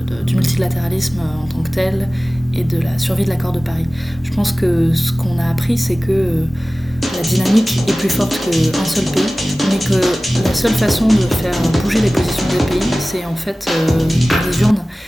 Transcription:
Already playing: E1
0.17 E1
7.03 snare, closed hi-hat, shaker
7.14 closed hi-hat, mid tom, shaker
7.24 E1, open hi-hat, shaker
7.35 closed hi-hat, shaker
7.45 snare, closed hi-hat, mid tom, shaker
7.57 closed hi-hat, shaker
7.67 E1, open hi-hat, shaker
7.78 closed hi-hat, mid tom, shaker
7.88 snare, closed hi-hat, shaker
8.00 closed hi-hat, shaker
8.10 B1, open hi-hat, mid tom, shaker
8.21 closed hi-hat, shaker
8.31 snare, closed hi-hat, shaker
8.42 closed hi-hat, mid tom, shaker
8.52 E1, open hi-hat, shaker
8.64 closed hi-hat, shaker
8.74 snare, closed hi-hat, mid tom, shaker
8.85 closed hi-hat, shaker
8.95 G1, open hi-hat, shaker
9.07 closed hi-hat, mid tom, shaker
9.17 snare, closed hi-hat, shaker
9.28 closed hi-hat, shaker
9.38 G1, open hi-hat, mid tom, shaker
9.49 closed hi-hat, shaker
9.60 snare, closed hi-hat, shaker
9.71 closed hi-hat, mid tom, shaker
9.81 E1, open hi-hat, shaker
9.92 closed hi-hat, shaker
10.03 snare, closed hi-hat, mid tom, shaker
10.14 closed hi-hat, shaker
10.24 E1, open hi-hat, shaker
10.35 closed hi-hat, mid tom, shaker
10.45 kick, snare, closed hi-hat, shaker
10.57 closed hi-hat, shaker
10.67 E1, snare, open hi-hat, mid tom, shaker
10.78 closed hi-hat, shaker
10.88 kick, snare, closed hi-hat, shaker
11.00 closed hi-hat, mid tom, shaker
11.10 E1, snare, open hi-hat, shaker
11.21 closed hi-hat, shaker
11.31 kick, snare, closed hi-hat, mid tom, shaker
11.42 closed hi-hat, shaker
11.53 B1, snare, open hi-hat, shaker
11.64 closed hi-hat, mid tom, shaker
11.74 kick, snare, closed hi-hat, shaker
11.85 closed hi-hat, shaker
11.95 E1, snare, open hi-hat, mid tom, shaker
12.07 closed hi-hat, shaker
12.17 kick, snare, closed hi-hat, shaker
12.28 snare, closed hi-hat, mid tom, shaker
12.38 G1, snare, open hi-hat, shaker
12.49 snare, closed hi-hat, shaker
12.60 kick, snare, closed hi-hat, mid tom, shaker
12.71 snare, closed hi-hat, shaker
12.81 G1, snare, open hi-hat, shaker
12.92 snare, closed hi-hat, mid tom, shaker
13.67 snare
13.88 kick, closed hi-hat, ride, shaker
14.00 closed hi-hat, mid tom, shaker
14.10 E1, open hi-hat, ride, shaker
14.21 closed hi-hat, shaker
14.31 kick, clap, closed hi-hat, mid tom, ride, shaker
14.42 closed hi-hat, shaker
14.53 E1, open hi-hat, ride, shaker
14.64 closed hi-hat, mid tom, shaker

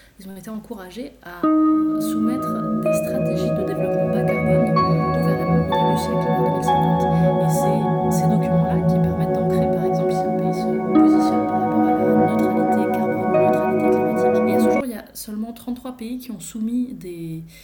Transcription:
1.43 A3 D#4
1.53 E3
1.74 C#5
1.80 F#4
2.59 F#5
2.86 D#5
4.29 C#5
4.76 C#6
5.72 A5
6.68 G#5
9.59 D#4
10.10 B4
10.95 D#4
13.34 D#5
14.76 C#5

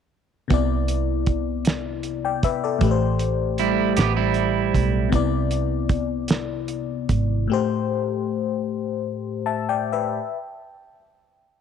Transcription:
0.48 C2 C3 B3 E4, kick, closed hi-hat
0.54 D5
0.88 closed hi-hat
1.27 kick, closed hi-hat
1.65 snare, closed hi-hat
2.03 closed hi-hat
2.25 D5 G5
2.43 B4 E5, kick, closed hi-hat
2.64 A4 D5
2.79 A1 A2 A3, kick, closed hi-hat
2.83 G4 B4
2.91 C5
3.19 closed hi-hat
3.58 G3 E4, closed hi-hat
3.97 A1 B3 G4, snare, closed hi-hat
4.16 G3 E4
4.34 closed hi-hat
4.74 B1, kick, closed hi-hat
5.09 C3 B3, kick, closed hi-hat
5.13 C2 E4 D5
5.51 closed hi-hat
5.89 kick, closed hi-hat
6.28 snare, closed hi-hat
6.68 closed hi-hat
7.09 G#1, kick, closed hi-hat
7.47 A2 A3
7.51 G4 C5
9.46 E5 A5
9.69 D5 G5
9.92 B4 E5

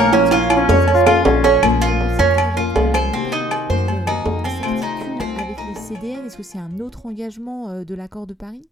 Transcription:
Already playing: A#1 D#3 A3 A#3 C4 F4 C#5
0.13 F3 A#3 C#4 F4, high timbale
0.31 C#4 F4, high timbale, low agogo
0.50 high timbale, low agogo, claves
0.57 C#4
0.69 F2 A#3 C#4 F4 C#5, low timbale
0.88 muted steel-string acoustic guitar stroke, low agogo
0.94 F4
1.06 A#3 C#4 F4, low timbale, low agogo, claves
1.25 A#1 F3 A#3 C#4 F4, low timbale
1.44 C#4, low timbale, low agogo
1.63 A#1 F3 A#3 C#4 F4, low agogo, claves
1.82 F4, low agogo
2.01 low timbale
2.19 F2 A#3 C#4 F4, low agogo
2.38 muted steel-string acoustic guitar stroke, low agogo, claves
2.57 A#3 C#4 F4
2.76 C2 F3 A#3 C#4 F4, low timbale, low agogo
2.94 C5, low agogo, claves
3.13 C3 D#3 A#3 C4 F#4
3.32 D#4, low agogo
3.51 low timbale, low agogo, claves
3.70 F#2 D#3 A#3 C4 F#4 C5
3.88 muted steel-string acoustic guitar stroke, low agogo
4.07 D#3 A#3 C4 D#4 F#4, low agogo, claves
4.26 F2 D#3 A#3 C4 F#4, low timbale
4.44 C4, low agogo
4.63 C3 D#3 A3 C4 F4, low agogo, claves
4.82 D#4, low agogo
5.01 low timbale
5.20 C2 D#3 A3 C4 F4, low agogo
5.39 muted steel-string acoustic guitar stroke, low agogo, claves
5.57 D#3 A3 C4 D#4 F4
5.76 A#1 D#3 A3 C4 F4, low timbale, low agogo
5.95 C#5, low agogo, claves
6.13 F3 A#3 C#4 F4
6.33 F4, low agogo
6.51 low timbale, low agogo, claves
6.70 F2 A#3 C#4 F4 C#5
6.89 muted steel-string acoustic guitar stroke, high timbale, low agogo
7.07 A#3 C#4 F4, high timbale, low agogo, claves
7.26 A#1 F3 A#3 C#4 F4, low timbale
7.45 C#4, low timbale, low agogo

